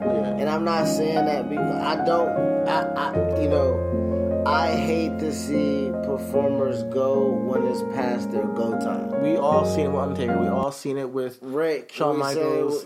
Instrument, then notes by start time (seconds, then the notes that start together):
upright piano
0.02 G#4 D#5
0.06 C#2
0.77 D#3 F3 C#4 D#5
1.16 F#5
1.57 D#3 F3 C#4 G#4 F5
1.99 F#5
2.10 F5
2.20 D#5
2.27 F5
2.36 D#3 F3 C#4 C#5
2.75 F5
3.13 F2 A4 D#5
3.32 C#5
3.51 C5
3.92 F3 A3 C4
4.11 C#5
4.31 D#5
4.52 F5
4.73 F3 A3 C4
5.53 F3 A3 C4 C5
5.94 D#5
6.34 A#2 G#4 C#5
7.14 G#3 A#3 C#4 C5
7.55 A#4
7.95 G#3 A#3 C#4
8.36 G#4
8.72 G#3 A#3 C#4 F5
9.12 C#5
9.51 F#2 G#4 D#5
10.28 F#3 G#3 C#4 F5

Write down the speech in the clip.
Yeah. And I'm not saying that because I don't. I, I you know, I hate to see performers go when it's past their go time. We all seen it with Undertaker. We all seen it with Ric, Shawn say, Michaels.